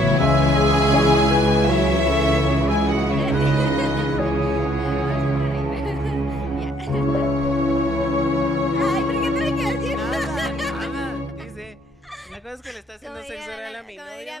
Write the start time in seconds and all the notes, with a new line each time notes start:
Already playing: A1 A2 E3 F#3 B3 C#4 E4 C#5 E5
0.02 C#3
0.07 C#4
0.11 E3
0.15 C#5 E5 G#5
0.20 C#2 C#3 E3 G#3 C#4 G#4 E5
0.57 E3 G#4
0.92 E3 C#4 E4 G#4 C#5
1.30 E3 B4
1.68 E3 F#3 C#4 E4 C#5 E5
2.08 E3 A4
2.48 E4 G#4
2.68 G#3 G#4 E5 G#5
2.88 F#3 F#4 D#5 F#5
3.09 E3 E4 C#5 E5
3.14 C#3
3.18 C#4
3.27 C#5
3.31 C#2 E3 C#4 D#4 G#4 B4 D#5
4.19 C#4 E4 G#4 C#5 G#5
4.23 C#3
4.64 F#5
5.10 E5
5.53 A5
5.97 G#5
6.45 F#5
6.86 C#2 C#3 E3 C#4 E4 C#5 C#6
6.94 C#3 C#4
7.00 C#4 E4
7.08 E4 C#5
7.15 C#5 E5
7.22 E5